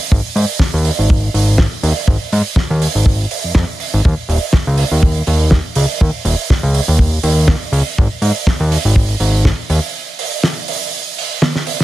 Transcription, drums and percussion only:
0.12 kick
0.37 open hi-hat
0.59 kick, snare
0.85 open hi-hat
1.10 kick
1.35 open hi-hat
1.58 kick, snare
1.84 open hi-hat
2.08 kick
2.33 open hi-hat
2.56 kick, snare
2.82 open hi-hat
3.06 kick
3.31 open hi-hat
3.55 kick, snare
3.80 open hi-hat
4.05 kick
4.30 open hi-hat
4.53 kick, snare
4.78 open hi-hat
5.03 kick
5.27 open hi-hat
5.51 kick, snare
5.75 open hi-hat
6.01 kick
6.25 open hi-hat
6.50 kick, snare
6.74 open hi-hat
6.99 kick
7.23 open hi-hat
7.48 kick, snare
7.73 open hi-hat
7.98 kick
8.22 open hi-hat
8.47 kick, snare
8.72 open hi-hat
8.96 kick
9.20 open hi-hat
9.45 kick, snare
9.70 open hi-hat
10.19 open hi-hat
10.43 snare
10.68 open hi-hat
11.18 open hi-hat
11.42 snare, high tom
11.55 snare
11.67 open hi-hat
11.80 snare

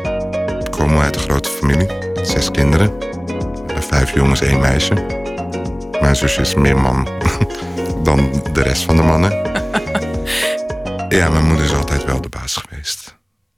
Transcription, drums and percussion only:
0.05 kick, shaker
0.20 shaker
0.33 shaker
0.48 kick, cross-stick, shaker
0.61 kick, shaker
0.77 shaker
0.89 shaker
1.04 shaker
1.17 kick, shaker
1.32 shaker
1.45 cross-stick, shaker
1.61 shaker
1.72 kick, cross-stick, shaker
1.89 shaker
2.02 shaker
2.17 mid tom, shaker
2.29 kick, shaker
2.44 shaker
2.57 shaker
2.72 kick, cross-stick, shaker
2.85 kick, shaker
3.01 shaker
3.13 shaker
3.28 shaker
3.41 kick, shaker
3.56 shaker
3.69 cross-stick, shaker
3.85 shaker
3.96 kick, cross-stick, shaker
4.13 shaker
4.25 cross-stick, shaker
4.41 mid tom, shaker
4.53 kick, shaker
4.69 shaker
4.82 shaker
4.97 kick, cross-stick, shaker
5.10 kick, shaker
5.26 shaker
5.37 shaker
5.53 shaker
5.65 kick, shaker
5.81 shaker
5.93 cross-stick, shaker
6.10 shaker
6.21 kick, cross-stick, shaker
6.38 shaker
6.50 shaker
6.65 mid tom, shaker
6.78 kick, shaker
6.93 shaker
7.06 shaker
7.21 kick, cross-stick, shaker
7.34 kick, shaker
7.50 shaker
7.62 shaker
7.77 shaker
7.90 kick, shaker
8.05 shaker
8.18 cross-stick, shaker
8.34 shaker
8.45 kick, cross-stick, shaker
8.62 shaker
8.75 shaker
8.90 mid tom, shaker
9.02 kick, shaker
9.17 shaker
9.30 shaker
9.45 kick, cross-stick, shaker
9.58 kick, shaker
9.74 shaker
9.86 shaker
10.01 shaker
10.14 kick, shaker
10.29 shaker
10.42 cross-stick, shaker
10.58 shaker
10.69 kick, cross-stick, shaker
10.86 shaker
10.99 shaker
11.14 mid tom, shaker
11.26 kick, shaker
11.42 shaker
11.55 shaker
11.70 kick, cross-stick, shaker
11.82 kick, shaker
11.99 shaker
12.10 shaker

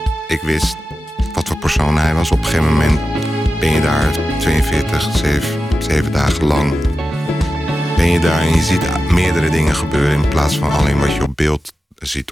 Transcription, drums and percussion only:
0.06 kick, closed hi-hat
0.50 closed hi-hat, high conga
0.62 kick, snare, clap, closed hi-hat, muted conga
0.79 muted conga
0.91 low conga
1.08 closed hi-hat
1.19 kick, snare, muted conga, high conga
1.36 snare
1.48 high conga
1.64 high tom
1.76 kick, mid tom, muted conga, high conga
1.92 muted conga
2.04 floor tom, low conga
2.20 floor tom, low conga
2.33 kick, closed hi-hat, muted conga
2.50 muted conga
2.62 open hi-hat
2.77 high conga
2.89 kick, snare, clap, closed hi-hat, muted conga
3.06 muted conga
3.17 open hi-hat, low conga
3.45 kick, closed hi-hat, muted conga, high conga
3.62 muted conga
3.73 open hi-hat, high conga
4.02 kick, snare, clap, closed hi-hat
4.18 muted conga
4.30 open hi-hat, low conga
4.46 low conga
4.59 kick, closed hi-hat, muted conga
4.75 muted conga
4.87 open hi-hat
5.03 high conga
5.15 kick, snare, clap, closed hi-hat, muted conga
5.43 open hi-hat, low conga
5.71 kick, closed hi-hat, high conga
5.87 muted conga
5.99 open hi-hat, high conga
6.28 kick, snare, clap, closed hi-hat, muted conga
6.43 muted conga
6.55 open hi-hat, low conga
6.71 low conga
6.84 kick, closed hi-hat, muted conga
7.00 muted conga
7.13 open hi-hat
7.28 high conga
7.41 kick, snare, clap, closed hi-hat
7.69 open hi-hat, low conga
7.97 kick, closed hi-hat, muted conga, high conga
8.25 open hi-hat, high conga
8.54 kick, snare, clap, closed hi-hat
8.70 muted conga
8.82 open hi-hat, low conga
8.98 low conga
9.11 kick, closed hi-hat
9.40 open hi-hat
9.55 high conga
9.67 kick, snare, clap, closed hi-hat, muted conga
9.84 muted conga
9.96 open hi-hat, low conga
10.23 kick, closed hi-hat, high conga
10.52 open hi-hat, high conga
10.80 kick, snare, clap, closed hi-hat
11.08 open hi-hat, low conga

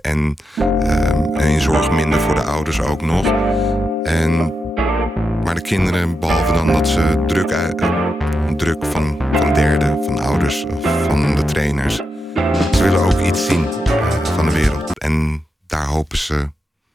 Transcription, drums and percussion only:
12.61 snare
12.73 kick, closed hi-hat, maracas
12.97 closed hi-hat, maracas
13.11 kick, closed hi-hat
13.34 snare, closed hi-hat, maracas
13.50 finger snap, snare, closed hi-hat, maracas
13.72 maracas
13.86 kick, closed hi-hat
14.11 closed hi-hat, maracas
14.25 closed hi-hat, maracas
14.50 snare, maracas
14.63 kick, closed hi-hat, maracas
14.87 closed hi-hat, maracas

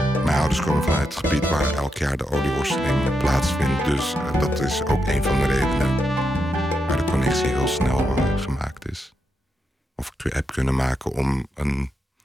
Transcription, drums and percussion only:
0.15 cowbell, low agogo
0.33 high conga, low agogo, claves
0.51 cowbell, high conga
0.70 high conga, low agogo
0.88 cowbell, high conga, high timbale, claves
1.24 cowbell, high conga, high timbale, claves
1.42 cowbell, high conga, high timbale, claves
1.60 cowbell, high conga, high timbale, claves
2.33 cowbell, high conga, low agogo
2.52 high conga
2.70 cowbell, high conga, low agogo, claves
2.88 cowbell, high conga
3.06 cowbell, high conga, low agogo
3.25 high conga, low agogo, claves
3.43 cowbell, high conga
3.61 high conga, low agogo
3.79 cowbell, high conga, low agogo, claves
3.97 cowbell, high conga
4.16 cowbell, high conga, low agogo
4.34 low conga, low agogo, claves
4.52 cowbell, high conga
4.71 high conga
4.89 cowbell, high conga, low agogo, claves
5.07 cowbell
5.25 cowbell, high conga, low agogo
5.44 high conga
5.62 cowbell, high conga, low agogo, claves
5.80 cowbell, high conga
5.99 cowbell, high conga, low agogo
6.17 high conga, low agogo, claves
6.35 cowbell, high conga
6.53 high conga, low agogo
6.71 cowbell, high bongo, high conga, low agogo, claves
6.90 cowbell, high bongo, high conga
7.08 cowbell, high bongo, high conga, low agogo
7.26 low bongo, low conga, high timbale, low agogo, claves
7.45 cowbell, low bongo, high conga
7.63 low bongo, high conga, high timbale
7.81 cowbell, low bongo, high conga, low timbale, low agogo, claves
7.99 cowbell, low bongo, low timbale
8.18 low bongo, low conga, low timbale, claves

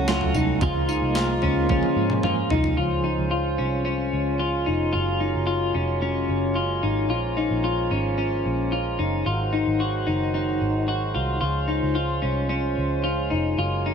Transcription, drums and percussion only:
0.08 snare, tambourine
0.21 floor tom
0.34 floor tom, tambourine
0.61 kick, floor tom, tambourine
0.89 tambourine
1.15 snare, tambourine
1.42 floor tom
1.69 kick, high tom
1.83 high tom
2.10 mid tom
2.23 mid tom
2.50 floor tom
2.64 floor tom

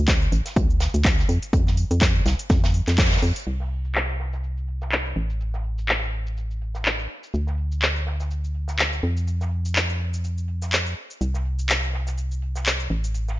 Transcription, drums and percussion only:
0.08 kick, snare, clap, closed hi-hat, shaker
0.22 shaker
0.32 closed hi-hat, open hi-hat
0.45 snare, closed hi-hat, shaker
0.56 kick, closed hi-hat, shaker
0.70 shaker
0.80 snare, closed hi-hat, open hi-hat
0.94 closed hi-hat, shaker
1.04 kick, snare, clap, closed hi-hat, shaker
1.19 snare, shaker
1.29 closed hi-hat, open hi-hat
1.43 closed hi-hat, shaker
1.53 kick, closed hi-hat, shaker
1.67 snare, shaker
1.77 closed hi-hat, open hi-hat
1.91 closed hi-hat, shaker
2.01 kick, snare, clap, closed hi-hat, shaker
2.15 shaker
2.26 snare, closed hi-hat, open hi-hat
2.39 closed hi-hat, shaker
2.50 kick, snare, closed hi-hat, shaker
2.64 snare, closed hi-hat, shaker
2.74 open hi-hat
2.88 snare, clap, closed hi-hat, shaker
2.98 kick, snare, clap, closed hi-hat, shaker
3.05 snare, closed hi-hat
3.11 snare, closed hi-hat, shaker
3.17 snare, closed hi-hat
3.22 open hi-hat
3.36 closed hi-hat, shaker
3.47 closed hi-hat, crash, shaker
3.60 snare, shaker
3.71 closed hi-hat
3.85 shaker
3.95 clap, shaker
4.09 shaker
4.19 snare, closed hi-hat
4.33 snare, shaker
4.43 closed hi-hat, shaker
4.57 shaker
4.68 closed hi-hat
4.81 snare, shaker
4.92 clap, shaker
5.06 shaker
5.17 closed hi-hat
5.30 shaker
5.41 closed hi-hat, shaker
5.54 snare, shaker
5.64 closed hi-hat
5.78 shaker
5.88 clap, closed hi-hat, shaker
6.02 shaker
6.13 closed hi-hat
6.27 shaker
6.37 closed hi-hat, shaker
6.51 shaker
6.61 closed hi-hat
6.75 snare, shaker
6.85 clap, shaker
6.99 shaker
7.10 open hi-hat
7.23 shaker
7.34 closed hi-hat, shaker
7.47 snare, shaker
7.58 closed hi-hat
7.72 shaker
7.82 clap, shaker
7.96 shaker
8.07 snare, closed hi-hat
8.20 snare, shaker
8.31 closed hi-hat, shaker
8.44 shaker
8.55 closed hi-hat
8.68 snare, shaker
8.79 clap, closed hi-hat, shaker
8.93 shaker
9.03 closed hi-hat
9.17 shaker
9.27 closed hi-hat, shaker
9.41 snare, shaker
9.51 closed hi-hat
9.65 shaker
9.76 clap, shaker
9.89 shaker
10.00 closed hi-hat
10.14 shaker
10.24 closed hi-hat, shaker
10.38 shaker
10.48 closed hi-hat
10.62 snare, shaker
10.72 clap, closed hi-hat, shaker
10.86 shaker
10.97 open hi-hat
11.11 shaker
11.21 closed hi-hat, shaker
11.34 snare, shaker
11.45 closed hi-hat
11.59 shaker
11.69 clap, shaker
11.83 shaker
11.93 snare, closed hi-hat
12.07 snare, shaker
12.17 closed hi-hat, shaker
12.32 shaker
12.42 closed hi-hat
12.56 snare, shaker
12.66 clap, closed hi-hat, shaker
12.80 shaker
12.90 closed hi-hat
13.04 shaker
13.14 closed hi-hat, shaker
13.28 snare, shaker

